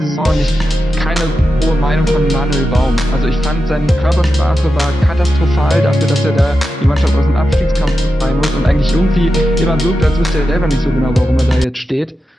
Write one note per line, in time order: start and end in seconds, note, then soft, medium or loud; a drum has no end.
0.00 0.21 C#3 medium
0.00 0.22 F3 medium
0.00 0.22 G#3 medium
0.00 0.22 C#4 medium
0.00 0.22 F4 medium
0.00 0.21 C#5 loud
0.00 0.22 F5 medium
0.00 0.22 C6 medium
0.25 1.35 D#1 loud
0.25 3.85 D#3 medium
0.25 0.47 D#3 loud
0.25 3.85 F#3 medium
0.25 3.85 A#3 medium
0.25 3.85 D#4 medium
0.25 3.85 F#4 medium
0.25 3.85 A#4 medium
0.25 1.58 C5 loud
0.25 3.85 F#5 medium
0.25 kick loud
0.25 closed hi-hat medium
0.25 crash loud
0.48 1.38 D#3 medium
0.48 closed hi-hat medium
0.60 cross-stick medium
0.71 closed hi-hat medium
0.93 2.75 D#4 medium
0.93 closed hi-hat medium
1.16 clap loud
1.16 closed hi-hat medium
1.39 2.71 D#1 loud
1.39 2.06 D#3 medium
1.39 kick medium
1.62 3.43 A#3 medium
1.62 closed hi-hat medium
2.07 2.29 D#3 loud
2.07 3.39 A#4 loud
2.07 closed hi-hat medium
2.30 3.19 D#3 medium
2.30 closed hi-hat medium
2.52 closed hi-hat medium
2.75 3.85 D#1 loud
2.75 5.45 D#4 medium
2.75 kick medium
2.75 open hi-hat soft
2.98 clap loud
2.98 closed hi-hat medium
3.21 3.94 D#3 medium
3.43 6.65 A#3 medium
3.43 closed hi-hat medium
3.88 4.98 C#2 loud
3.88 7.49 C#3 medium
3.88 4.11 C#3 loud
3.88 7.49 G#3 medium
3.88 7.49 C#4 medium
3.88 7.49 F4 medium
3.88 5.69 G#4 medium
3.88 5.21 C5 loud
3.88 7.49 F5 medium
3.88 7.49 C6 medium
3.88 kick loud
3.88 closed hi-hat medium
4.12 5.02 C#3 medium
4.12 closed hi-hat medium
4.24 cross-stick loud
4.34 closed hi-hat medium
4.57 6.39 C#4 medium
4.57 closed hi-hat medium
4.80 clap loud
4.80 closed hi-hat medium
5.02 5.72 C#2 loud
5.02 5.70 C#3 medium
5.02 kick medium
5.25 7.06 G#3 medium
5.25 closed hi-hat medium
5.70 6.35 G#2 loud
5.70 5.92 C#3 medium
5.70 11.12 A#4 medium
5.70 7.49 C#5 loud
5.70 closed hi-hat medium
5.93 6.84 C#3 medium
5.93 closed hi-hat soft
6.01 closed hi-hat medium
6.08 closed hi-hat medium
6.16 closed hi-hat medium
6.38 6.61 C#2 loud
6.38 9.29 C#4 medium
6.38 kick loud
6.38 open hi-hat soft
6.62 clap loud
6.62 closed hi-hat medium
6.84 7.50 C#2 loud
6.84 7.57 C#3 medium
6.84 kick medium
6.96 cross-stick medium
7.07 7.57 G#3 medium
7.07 closed hi-hat medium
7.52 8.62 D#1 loud
7.52 11.12 D#3 medium
7.52 7.74 D#3 loud
7.52 11.12 F#3 medium
7.52 11.12 A#3 medium
7.52 11.13 D#4 medium
7.52 11.12 F#4 medium
7.52 11.13 A#4 medium
7.52 8.85 C5 loud
7.52 11.13 F#5 medium
7.52 kick loud
7.52 closed hi-hat medium
7.75 8.65 D#3 medium
7.75 closed hi-hat medium
7.87 cross-stick medium
7.98 closed hi-hat medium
8.20 10.02 D#4 medium
8.20 closed hi-hat medium
8.44 clap loud
8.44 closed hi-hat medium
8.66 9.98 D#1 loud
8.66 9.34 D#3 medium
8.66 kick loud
8.89 10.71 A#3 medium
8.89 closed hi-hat medium
9.34 9.56 D#3 loud
9.34 10.67 A#4 loud
9.34 closed hi-hat medium
9.57 10.47 D#3 medium
9.57 closed hi-hat medium
9.80 closed hi-hat medium
10.02 11.12 D#1 loud
10.02 11.64 D#4 medium
10.02 kick medium
10.02 open hi-hat soft
10.25 clap loud
10.25 closed hi-hat medium
10.48 11.21 D#3 medium
10.71 11.64 A#3 medium
10.71 closed hi-hat medium
11.16 11.64 C#2 loud
11.16 11.64 C#3 medium
11.16 11.38 C#3 loud
11.16 11.64 G#3 medium
11.16 11.64 C#4 medium
11.16 11.64 F4 medium
11.16 11.64 G#4 medium
11.16 11.64 C5 loud
11.16 11.64 F5 medium
11.16 11.64 C6 medium
11.16 kick loud
11.16 closed hi-hat medium
11.39 11.64 C#3 medium
11.39 closed hi-hat medium
11.51 cross-stick medium